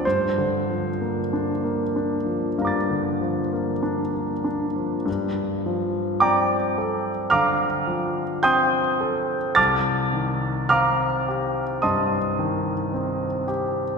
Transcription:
<<
  \new Staff \with { instrumentName = "Grand piano" } { \time 4/4 \key g \minor \tempo 4 = 52 << { c''2.~ c''8 r8 | r4 <d'' g'' bes'' d'''>4 <f'' bes'' d''' f'''>4 <g'' c''' ees''' g'''>4 | <a'' d''' f''' a'''>4 <f'' bes'' d''' f'''>4 <ees'' a'' c''' ees'''>4. r8 | } \\ { r2 <f'' bes'' d''' a'''>2 | r1 | r1 | } >> }
  \new Staff \with { instrumentName = "Grand piano" } { \clef bass \time 4/4 \key g \minor g,16 d16 f16 bes16 d'16 bes16 d'16 f16 g,16 d16 f16 bes16 d'16 bes16 d'16 f16 | g,8 f8 c'8 a'8 d8 f8 c'8 a'8 | c,8 ees8 c'8 g'8 g,8 ees8 c'8 g'8 | }
>>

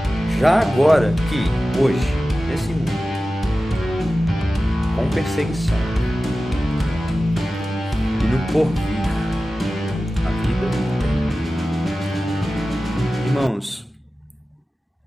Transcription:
<<
  \new Staff \with { instrumentName = "Overdriven electric guitar" } { \clef bass \time 4/4 \key b \minor \tempo 4 = 107 <a, e a>4 <g d' g'>8 <a, e>8 <a, e a>8 <b, fis b>4 <d a d'>8 | <e b e'>8 <a, e>8 <g d' g'>4 <a, e a>8 <fis cis' fis'>8 <a, e>8 <g d' g'>8 | <a, e a>4 <g d' g'>8 <a, e>8 <a, e a>8 <b, fis b>4 <d a d'>8 | <e b e'>8 <a, e>8 <g d' g'>4 <a, e a>8 <fis cis' fis'>8 <a, e>8 <g d' g'>8 |
<a, e a>4 <g d' g'>8 <a, e>8 <a, e a>8 <b, fis b>4 <d a d'>8 | <e b e'>4 <g d' g'>4 <a, e a>4 <b, fis b>4 | }
  \new Staff \with { instrumentName = "Picked electric bass" } { \clef bass \time 4/4 \key b \minor a,,4 g,8 a,,8 a,,8 b,,4 d,8 | e,8 a,,8 g,4 a,,8 fis,8 a,,8 g,8 | a,,4 g,8 a,,8 a,,8 b,,4 d,8 | e,8 a,,8 g,4 a,,8 fis,8 a,,8 g,8 |
a,,4 g,8 a,,8 a,,8 b,,4 d,8 | e,4 g,4 a,,4 b,,4 | }
  \new DrumStaff \with { instrumentName = "Drums" } \drummode { \time 4/4 <bd cymr>8 cymr8 <cymr sn>8 cymr8 <bd cymr>8 <bd cymr>8 <cymr sn>8 <bd cymr>8 | <bd cymr>8 cymr8 <cymr sn>8 cymr8 <bd cymr>8 <bd cymr>8 sn8 toml16 tomfh16 | <bd cymr>8 cymr8 <cymr sn>8 cymr8 <bd cymr>8 <bd cymr>8 <cymr sn>8 <bd cymr>8 | <bd cymr>8 cymr8 <cymr sn>8 cymr8 <bd cymr>8 <bd cymr>8 <cymr sn>8 <bd cymr>8 |
<bd cymr>8 cymr8 <cymr sn>8 cymr8 <bd cymr>8 <bd cymr>8 <cymr sn>8 <bd cymr>8 | sn16 sn16 sn16 sn16 sn16 sn16 sn16 sn16 sn16 sn16 sn16 sn16 sn16 sn16 sn16 sn16 | }
>>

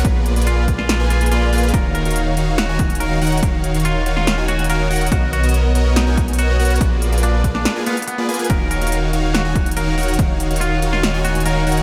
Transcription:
<<
  \new Staff \with { instrumentName = "Analog polysynth" } { \time 4/4 \key ees \minor \tempo 4 = 142 <bes f' aes'>8. <bes f' aes' ces'' d''>8. <bes f' aes' ces'' d''>8. <bes f' aes' ces'' aes''>8. <bes f' aes' ces'' d''>8 <bes f' aes' ces'' f''>8 | <ees ees' ges' des'' f''>8. <ees ees' ges' des'' f''>8. <ees ees' ges' des'' f''>8. <ees ees' ges' des'' aes''>8. <ees ees' ges' des'' f''>8 <ees ees' ges' des'' ges''>8 | <ees ees' ges' des'' f''>8. <ees ees' ges' des'' f''>8. <ees ees' ges' des'' f''>8. <ees ees' ges' des'' aes''>8. <ees ees' ges' des'' f''>8 <ees ees' ges' des'' ges''>8 | <b fis' ais' dis''>8. <b fis' ais' des'' dis''>8. <b fis' ais' des'' dis''>8. <b fis' ais' des'' aes''>8. <b fis' ais' des'' dis''>8 <b fis' ais' des'' fis''>8 |
<bes f' ces''>8. <bes f' aes' ces'' d''>8. <bes f' aes' ces'' d''>8. <bes f' aes' ces'' aes''>16 <bes f' aes' ces'' f''>16 r8 <bes f' aes' ces'' d''>16 <bes f' aes' ces'' aes''>8 | <ees ees' f''>8. <ees ees' ges' des'' f''>8. <ees ees' ges' des'' f''>8. <ees ees' ges' des'' aes''>8. <ees ees' ges' des'' f''>8 <ees ees' ges' des'' ges''>8 | <ees ees' ges' des'' f''>8. <ees ees' ges' des'' f''>8. <ees ees' ges' des'' f''>8. <ees ees' ges' des'' aes''>8. <ees ees' ges' des'' f''>8 <ees ees' ges' des'' ges''>8 | }
  \new Staff \with { instrumentName = "Clean electric guitar" } { \time 4/4 \key ees \minor r4 f'8 r16 f'8 r16 f'8 f'8. r16 | bes'8 bes'8 r4 ges'8. r16 bes'8. r16 | r4 f'8 r16 f'8 r16 ges'8 bes'8. r16 | fis'8 fis'8 r4 dis'8. r16 fis'8. r16 |
r4 d'8 r16 d'8 r16 ces'8 ces'8. r16 | bes'8 bes'8 r4 ges'8. r16 bes'8. r16 | r4 f'8 r16 f'8 r16 ges'8 bes'8. r16 | }
  \new Staff \with { instrumentName = "Sub bass" } { \clef bass \time 4/4 \key ees \minor bes,,1 | ees,,1~ | ees,,1 | b,,1 |
bes,,2 r2 | ees,,1~ | ees,,1 | }
  \new DrumStaff \with { instrumentName = "Drums" } \drummode { \time 4/4 <hh bd>8 hh16 hh32 hh32 hh8 <hh bd>16 sn16 <hh sn>8 hh16 hh32 hh32 hh8 hho32 hh32 hh32 hh32 | <hh bd>8 hh16 hh32 hh32 hh8 hh8 <hh sn>8 <hh bd>16 hh32 hh32 hh8 hho32 hh32 hh32 hh32 | <hh bd>8 hh16 hh32 hh32 hh8 hh16 sn16 <hh sn>8 hh16 hh32 hh32 hh8 hho32 hh32 hh32 hh32 | <hh bd>8 hh16 hh32 hh32 hh8 hh8 <hh sn>8 <hh bd>16 hh32 hh32 hh8 hho32 hh32 hh32 hh32 |
<hh bd>8 hh16 hh32 hh32 hh8 <hh bd>16 sn16 <hh sn>8 hh16 hh32 hh32 hh8 hho32 hh32 hh32 hh32 | <hh bd>8 hh16 hh32 hh32 hh8 hh8 <hh sn>8 <hh bd>16 hh32 hh32 hh8 hho32 hh32 hh32 hh32 | <hh bd>8 hh16 hh32 hh32 hh8 hh16 sn16 <hh sn>8 hh16 hh32 hh32 hh8 hho32 hh32 hh16 | }
>>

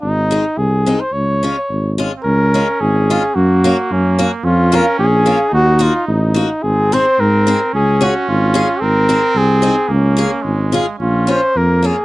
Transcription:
<<
  \new Staff \with { instrumentName = "Flugelhorn" } { \time 2/4 \key des \major \tempo 4 = 110 ees'4 aes'8. c''16 | des''4. r8 | bes'4 aes'4 | ges'4 des'8. r16 |
f'8 bes'8 aes'4 | ges'8 f'8 ees'4 | aes'8 c''8 bes'4 | aes'8 ges'8 f'4 |
bes'4 aes'4 | des'4. r8 | \key bes \minor f'8 c''8 bes'8 aes'8 | }
  \new Staff \with { instrumentName = "Steel-string acoustic guitar" } { \time 2/4 \key des \major r8 <aes c' ees'>8 r8 <aes c' ees'>8 | r8 <aes des' f'>8 r8 <aes des' f'>8 | r8 <aes des' f'>8 r8 <aes des' f'>8 | r8 <bes des' ges'>8 r8 <bes des' ges'>8 |
r8 <bes des' f'>8 r8 <bes des' f'>8 | r8 <bes ees' ges'>8 r8 <bes ees' ges'>8 | r8 <c' ees' aes'>8 r8 <c' ees' aes'>8 | r8 <des' f' aes'>8 r8 <des' f' aes'>8 |
r8 <c' ees' aes'>8 r8 <c' ees' aes'>8 | r8 <des' f' aes'>8 r8 <des' f' aes'>8 | \key bes \minor r8 <bes des' f'>8 r8 <bes des' f'>8 | }
  \new Staff \with { instrumentName = "Trumpet" } { \time 2/4 \key des \major r2 | r4. r16. c'32 | des'2 | bes2 |
des'2 | ees'4. r8 | c'2 | des'2 |
c'2 | bes4 aes4 | \key bes \minor des'4 bes4 | }
  \new Staff \with { instrumentName = "Tuba" } { \clef bass \time 2/4 \key des \major aes,,4 c,4 | des,4 aes,,4 | des,4 aes,,4 | ges,4 ges,4 |
f,4 bes,,4 | ees,4 a,,4 | aes,,4 aes,4 | des,4 aes,,4 |
aes,,4 c,4 | des,4 aes,,4 | \key bes \minor bes,,4 f,4 | }
>>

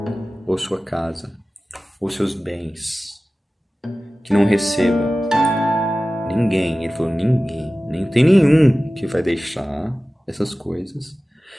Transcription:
<<
  \new Staff \with { instrumentName = "Mandolin" } { \time 12/8 \key a \major \tempo 4. = 39 r1. | a''1. | }
  \new Staff \with { instrumentName = "Steel-string acoustic guitar" } { \clef bass \time 12/8 \key a \major << { r1 r4 d'8 bes8 | <e cis' e'>1. | } \\ { a,4 r2. r8 bes,4 r8 | a,1. | } >> }
>>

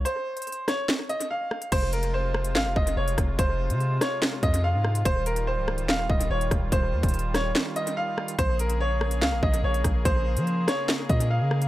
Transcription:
<<
  \new Staff \with { instrumentName = "Grand piano" } { \time 4/4 \key f \minor \tempo 4 = 144 c''4. des''8 r8 ees''8 f''4 | c''8 bes'8 c''4 f''8 ees''8 des''8 r8 | c''4. des''8 r8 ees''8 f''4 | c''8 bes'8 c''4 f''8 ees''8 des''8 r8 |
c''4. des''8 r8 ees''8 f''4 | c''8 bes'8 des''4 f''8 ees''8 des''8 r8 | c''4. des''8 r8 ees''8 f''4 | }
  \new Staff \with { instrumentName = "Pipe organ" } { \time 4/4 \key f \minor r1 | f'1~ | f'1~ | f'1~ |
f'1 | aes'1~ | aes'1 | }
  \new Staff \with { instrumentName = "Pipe organ" } { \clef bass \time 4/4 \key f \minor r1 | <c aes>1~ | <c aes>1 | <ees g>1~ |
<ees g>1 | <des bes>1~ | <des bes>1 | }
  \new Staff \with { instrumentName = "808-style bass" } { \clef bass \time 4/4 \key f \minor r1 | f,,2 aes,,16 f,,16 f,,8 f,,8 f,,8 | f,,8. c8. r4 f,8. aes,8. | ees,,4~ ees,,16 des,,8~ des,,32 ees,,8~ ees,,32 ees,,8 ees,,8 ees,,8 |
ees,,8 ees,16 ees,,4~ ees,,16 r2 | bes,,2 des,16 bes,,16 bes,,8 bes,,8 bes,,8 | bes,,8. f8. r4 bes,8. des8. | }
  \new DrumStaff \with { instrumentName = "Drums" } \drummode { \time 4/4 hh8. hh32 hh32 hh32 hh16. <hh ss sn>8 <hc sn>8 hh16 hh16 r8 ss16 hh16 | <cymc hh bd>8 hh16 hh16 r8 ss16 hh16 <hc sn>8 bd16 hh16 r16 hh16 <hh bd ss>8 | <hh bd>8. hh16 hh8 <hh ss sn>8 <hc sn>8 <hh bd>16 hh16 r8 ss16 hh16 | <hh bd>8 hh16 hh16 r8 ss16 hh16 <hc sn>8 bd16 hh16 r16 hh16 <hh bd ss>8 |
<hh bd>8. <hh bd>32 hh32 hh32 hh16. <hh ss sn>8 <hc sn>8 hh16 hh16 r8 ss16 hh16 | <hh bd>8 hh16 hh16 r8 ss16 hh16 <hc sn>8 bd16 hh16 r16 hh16 <hh bd ss>8 | <hh bd>8. hh16 hh8 <hh ss sn>8 <hc sn>8 <hh bd>16 hh16 r8 ss16 hh16 | }
>>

